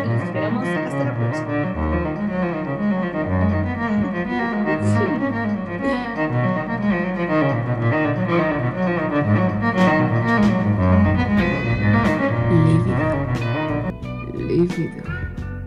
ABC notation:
X:1
M:3/4
L:1/16
Q:1/4=119
K:Ebm
V:1 name="Cello" clef=bass
B,, F, E, A, F, E, D, C, B,, E, =D, G, | E,, F, E, A, G, F, E, D, A, G, F, E, | G,, A, E, C B, A, G, F, C B, A, E, | A,, B, E, D B, A, G, F, D C B, E, |
C, G, E, B, A, F, G, F, E, D, B,, C, | B,, E, =D, G, F, E, D, C, G, F, E, D, | A,, G, A,, B, G, E, C, B,, B, A, G, A,, | G,, A, E, C A, F, D, B,, A,, B, E, D |
B,,4 C, E, D, C, B,, E, =D, G, |]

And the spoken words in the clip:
y los esperamos hasta la próxima. Hasta luego. Lívido, lívido,